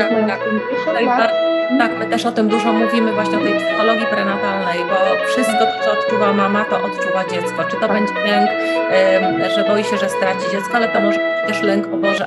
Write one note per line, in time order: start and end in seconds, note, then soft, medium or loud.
0.00 0.11 E4 soft
0.00 0.10 A4 soft
0.00 0.12 E5 medium
0.10 0.59 B1 loud
0.10 0.26 B2 medium
0.10 0.27 D#3 medium
0.10 0.27 A3 medium
0.10 0.27 B3 medium
0.10 0.25 F#4 medium
0.10 0.27 A4 medium
0.10 0.28 A4 medium
0.27 0.40 A3 soft
0.27 0.40 B3 soft
0.27 0.40 F#4 soft
0.27 0.39 B4 medium
0.27 0.42 B4 medium
0.40 0.56 D#3 medium
0.40 0.57 A3 medium
0.40 0.57 B3 medium
0.40 0.56 F#4 medium
0.40 0.59 C#5 medium
0.40 0.56 C#5 medium
0.57 0.71 A3 soft
0.57 0.70 B3 soft
0.57 0.70 F#4 medium
0.57 0.70 B4 medium
0.57 0.69 B4 medium
0.70 1.19 F#2 medium
0.70 0.87 B2 medium
0.70 0.87 D#3 medium
0.70 0.88 A3 medium
0.70 0.87 B3 medium
0.70 0.86 F#4 medium
0.70 0.99 B4 medium
0.70 0.86 B4 medium
0.87 1.00 A3 soft
0.87 0.99 B3 soft
0.87 1.00 F#4 medium
0.87 0.99 C#5 medium
1.00 1.16 D#3 medium
1.00 1.16 A3 medium
1.00 1.17 B3 medium
1.00 1.14 F#4 medium
1.00 1.15 B4 medium
1.00 1.17 B4 medium
1.15 1.30 A3 soft
1.15 1.29 B3 soft
1.15 1.29 F#4 medium
1.15 2.16 E5 loud
1.15 2.16 E5 medium
1.29 1.78 E2 medium
1.29 1.46 E3 medium
1.29 1.47 G#3 medium
1.29 1.47 B3 medium
1.29 1.45 E4 medium
1.46 1.59 G#3 soft
1.46 1.60 B3 soft
1.46 1.60 E4 soft
1.59 1.76 E3 medium
1.59 1.76 G#3 medium
1.59 1.76 B3 medium
1.59 1.74 E4 medium
1.76 1.88 G#3 soft
1.76 1.89 B3 medium
1.76 1.89 E4 medium
1.88 2.38 B1 medium
1.88 2.06 E3 medium
1.88 2.06 G#3 medium
1.88 2.06 B3 medium
1.88 2.05 E4 loud
2.06 2.19 G#3 soft
2.06 2.20 B3 medium
2.06 2.19 E4 medium
2.19 2.36 E3 medium
2.19 2.36 G#3 medium
2.19 2.36 B3 medium
2.19 2.35 E4 medium
2.36 2.49 G#3 soft
2.36 2.49 B3 medium
2.36 2.49 E4 medium
2.49 2.98 E2 medium
2.49 2.66 E3 medium
2.49 2.66 G#3 medium
2.49 2.66 B3 medium
2.49 2.64 E4 medium
2.49 2.68 G#4 loud
2.49 2.65 G#4 medium
2.65 2.78 G#3 soft
2.65 2.79 B3 soft
2.65 2.79 E4 medium
2.65 2.77 B4 medium
2.76 2.95 E3 medium
2.76 2.96 G#3 medium
2.76 2.97 C#5 medium
2.76 2.96 C#5 medium
2.76 2.80 D#5 medium
2.76 2.79 D#5 medium
2.80 2.96 B3 medium
2.80 2.95 E4 medium
2.95 3.09 B3 soft
2.95 3.09 E4 medium
2.95 3.09 B4 loud
2.95 3.07 B4 medium
2.99 3.09 G#3 soft
3.09 3.58 B1 loud
3.09 3.26 E3 medium
3.09 3.26 G#3 medium
3.09 3.26 B3 medium
3.09 3.25 E4 medium
3.09 3.34 B4 medium
3.09 3.42 B4 loud
3.26 3.38 G#3 soft
3.26 3.39 B3 medium
3.26 3.39 E4 medium
3.36 3.55 E3 medium
3.36 3.56 G#3 medium
3.36 3.56 D#5 medium
3.36 3.39 E5 medium
3.40 3.55 B3 medium
3.40 3.54 E4 medium
3.40 3.58 D#5 loud
3.55 3.70 G#3 soft
3.55 3.70 B3 soft
3.55 3.69 E4 medium
3.55 3.71 E5 loud
3.55 3.70 E5 medium
3.69 4.17 C#2 medium
3.69 3.86 C#4 medium
3.69 3.86 F4 medium
3.69 3.86 G#4 medium
3.69 3.84 B4 medium
3.69 4.02 D#5 loud
3.69 4.00 D#5 medium
3.86 3.98 F4 soft
3.86 3.99 G#4 soft
3.86 3.99 B4 medium
3.98 4.15 C#4 medium
3.98 4.16 F4 medium
3.98 4.15 G#4 medium
3.98 4.14 B4 medium
3.98 4.30 C#5 medium
3.98 4.31 C#5 medium
4.15 4.27 F4 soft
4.15 4.28 G#4 soft
4.15 4.28 B4 medium
4.28 4.77 G#1 loud
4.28 4.45 C#4 medium
4.28 4.45 F4 medium
4.28 4.46 G#4 medium
4.28 4.59 B4 loud
4.28 4.57 B4 medium
4.28 4.44 B4 medium
4.45 4.59 F4 soft
4.45 4.59 G#4 medium
4.45 4.58 B4 medium
4.59 4.75 C#4 medium
4.59 4.76 F4 medium
4.59 4.75 G#4 medium
4.59 4.90 B4 medium
4.59 4.74 B4 medium
4.75 4.89 F4 soft
4.75 4.89 G#4 medium
4.75 4.88 B4 medium
4.88 5.37 F#2 medium
4.88 5.05 F#3 medium
4.88 5.06 A3 medium
4.88 5.05 C#4 medium
4.88 5.05 A4 medium
4.88 5.07 C#5 loud
4.88 5.05 C#5 medium
5.06 5.19 A3 soft
5.06 5.18 C#4 soft
5.06 5.19 A4 medium
5.06 5.21 D#5 loud
5.06 5.18 D#5 medium
5.19 5.35 F#3 medium
5.19 5.34 A3 medium
5.19 5.35 C#4 medium
5.19 5.33 A4 medium
5.19 5.36 C#5 loud
5.19 5.34 C#5 medium
5.34 5.47 A3 soft
5.34 5.47 C#4 soft
5.34 5.48 A4 soft
5.34 5.50 E5 loud
5.34 5.47 E5 medium
5.47 5.96 C#2 medium
5.47 5.64 F#3 medium
5.47 5.64 A3 medium
5.47 5.64 C#4 medium
5.47 5.62 A4 medium
5.47 5.79 F#5 medium
5.47 5.78 F#5 loud
5.64 5.78 A3 medium
5.64 5.77 C#4 soft
5.64 5.77 A4 medium
5.77 5.94 F#3 medium
5.77 5.94 A3 medium
5.77 5.94 C#4 medium
5.77 5.92 A4 medium
5.77 6.09 C#5 medium
5.77 6.11 C#5 loud
5.94 6.08 A3 soft
5.94 6.07 C#4 soft
5.94 6.07 A4 medium
6.07 6.56 B1 loud
6.07 6.24 B3 medium
6.07 6.24 D#4 medium
6.07 6.24 F#4 medium
6.07 6.25 B4 medium
6.07 6.23 B4 medium
6.07 6.27 B4 loud
6.24 6.37 D#4 soft
6.24 6.38 F#4 soft
6.24 6.38 A4 medium
6.24 6.40 A4 medium
6.24 6.37 B4 medium
6.37 6.53 B3 medium
6.37 6.54 D#4 medium
6.37 6.53 F#4 medium
6.37 6.53 B4 medium
6.37 6.68 B4 medium
6.37 6.51 B4 medium
6.53 6.66 D#4 soft
6.53 6.66 F#4 medium
6.53 6.67 B4 soft
6.53 6.68 C#5 medium
6.66 7.15 F#2 loud
6.66 6.83 B3 medium
6.66 6.84 D#4 medium
6.66 6.83 F#4 medium
6.66 6.95 B4 medium
6.66 6.81 B4 medium
6.66 6.99 B4 medium
6.83 6.95 D#4 soft
6.83 6.96 F#4 medium
6.83 6.96 B4 medium
6.95 7.12 B3 medium
6.95 7.13 D#4 medium
6.95 7.13 F#4 medium
6.95 7.12 B4 medium
6.95 7.14 C#5 medium
6.95 7.17 C#5 medium
7.13 7.25 D#4 soft
7.13 7.26 F#4 soft
7.13 7.26 B4 medium
7.13 7.22 B4 medium
7.13 7.30 B4 medium
7.25 7.75 B1 medium
7.25 7.43 B3 medium
7.25 7.43 D#4 medium
7.25 7.43 F#4 medium
7.25 7.45 A4 medium
7.25 7.44 A4 medium
7.25 7.27 B4 medium
7.25 7.42 B4 medium
7.43 7.56 D#4 soft
7.43 7.57 F#4 soft
7.43 7.56 B4 medium
7.43 7.59 B4 medium
7.43 7.56 B4 medium
7.56 7.73 B3 medium
7.56 7.73 D#4 medium
7.56 7.73 F#4 medium
7.56 7.71 B4 medium
7.56 7.76 C#5 medium
7.56 7.72 C#5 medium
7.72 7.85 D#4 soft
7.72 7.86 F#4 medium
7.72 7.86 B4 soft
7.72 7.86 B4 medium
7.72 7.87 B4 medium
7.86 8.34 F#2 loud
7.86 8.03 B3 medium
7.86 8.03 D#4 medium
7.86 8.03 F#4 medium
7.86 8.17 B4 medium
7.86 8.18 B4 medium
7.86 8.01 B4 medium
8.03 8.16 D#4 soft
8.03 8.17 F#4 medium
8.03 8.16 B4 medium
8.16 8.32 B3 medium
8.16 8.33 D#4 medium
8.16 8.33 F#4 medium
8.16 8.31 B4 medium
8.16 8.34 D#5 medium
8.16 8.31 D#5 medium
8.32 8.47 D#4 medium
8.32 8.47 F#4 medium
8.32 8.46 B4 medium
8.32 8.48 F#5 loud
8.32 8.45 F#5 loud
8.46 8.94 A1 medium
8.46 8.62 A2 medium
8.46 8.62 A3 medium
8.46 8.63 B3 medium
8.46 8.63 E4 medium
8.46 8.61 A4 medium
8.46 8.73 E5 medium
8.46 8.61 E5 loud
8.62 8.75 B3 soft
8.62 8.76 E4 soft
8.62 8.76 A4 medium
8.62 8.77 E5 medium
8.75 8.92 A3 medium
8.75 8.92 B3 medium
8.75 8.92 E4 medium
8.75 8.91 A4 medium
8.75 8.92 B4 medium
8.75 9.07 B4 medium
8.92 9.06 B3 soft
8.92 9.05 A4 medium
8.92 8.98 D#5 loud
9.05 9.53 E2 loud
9.05 9.22 A2 medium
9.05 9.22 A3 medium
9.05 9.22 B3 medium
9.05 9.22 E4 medium
9.05 9.20 A4 medium
9.05 9.22 E5 medium
9.05 9.24 E5 medium
9.21 9.35 B3 soft
9.21 9.36 E4 medium
9.21 9.35 A4 medium
9.21 9.36 F#5 medium
9.35 9.52 A3 medium
9.35 9.52 B3 medium
9.35 9.52 E4 medium
9.35 9.50 A4 medium
9.35 9.66 E5 medium
9.35 9.68 E5 medium
9.51 9.65 B3 soft
9.51 9.66 E4 soft
9.51 9.65 A4 soft
9.65 10.13 B1 medium
9.65 9.82 B2 medium
9.65 9.82 D#3 medium
9.65 9.81 A3 medium
9.65 9.82 B3 medium
9.65 9.80 F#4 medium
9.65 9.80 A4 medium
9.65 9.82 A4 medium
9.81 9.95 A3 soft
9.81 9.95 B3 soft
9.81 9.95 F#4 soft
9.81 9.95 B4 medium
9.81 9.96 B4 medium
9.94 10.11 D#3 medium
9.94 10.12 A3 medium
9.94 10.12 B3 medium
9.94 10.10 F#4 medium
9.94 10.06 C#5 medium
9.94 10.11 C#5 medium
10.07 10.24 F#4 soft
10.07 10.23 B4 medium
10.07 10.11 C#5 medium
10.12 10.24 A3 soft
10.12 10.24 B3 soft
10.12 10.24 B4 medium
10.23 10.72 F#2 loud
10.23 10.40 B2 medium
10.23 10.41 D#3 medium
10.23 10.41 A3 medium
10.23 10.41 B3 medium
10.23 10.39 F#4 medium
10.23 10.40 B4 medium
10.23 10.43 B4 medium
10.40 10.54 A3 medium
10.40 10.53 B3 soft
10.40 10.54 F#4 medium
10.40 10.55 C#5 medium
10.40 10.57 C#5 medium
10.53 10.70 D#3 medium
10.53 10.70 A3 medium
10.53 10.70 B3 medium
10.53 10.68 F#4 medium
10.53 10.70 B4 medium
10.53 10.73 B4 medium
10.70 10.83 A3 soft
10.70 10.82 B3 soft
10.70 10.83 F#4 medium
10.70 11.69 E5 medium
10.70 11.74 E5 medium
10.82 11.32 E2 loud
10.82 10.99 E3 medium
10.82 11.00 G#3 medium
10.82 11.00 B3 medium
10.82 10.98 E4 medium
10.99 11.12 G#3 soft
10.99 11.13 B3 soft
10.99 11.13 E4 medium
11.12 11.29 E3 medium
11.12 11.30 G#3 medium
11.12 11.29 B3 medium
11.12 11.27 E4 medium
11.28 11.42 G#3 soft
11.28 11.42 B3 medium
11.28 11.43 E4 medium
11.43 11.92 B1 medium
11.43 11.60 E3 medium
11.43 11.60 G#3 medium
11.43 11.59 B3 medium
11.43 11.58 E4 medium
11.59 11.72 G#3 medium
11.59 11.73 B3 medium
11.59 11.73 E4 medium
11.73 11.90 E3 medium
11.73 11.90 G#3 medium
11.73 11.90 B3 medium
11.73 11.88 E4 medium
11.90 12.03 G#3 medium
11.90 12.04 B3 medium
11.90 12.03 E4 soft
12.03 12.18 F#1 loud
12.03 12.18 F#3 medium
12.03 12.18 A#3 medium
12.03 12.18 C#4 medium
12.03 12.18 F#4 medium
12.03 12.18 D#5 medium